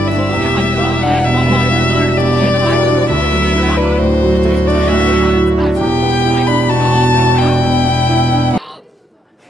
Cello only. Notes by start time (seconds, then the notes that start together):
Already playing: E4
0.31 G4
0.78 G4
1.25 E4
1.70 F#4
2.17 G4
2.63 F#4
3.09 E4
3.99 F#4
5.80 G4
6.70 F#4
7.61 E4
8.54 D4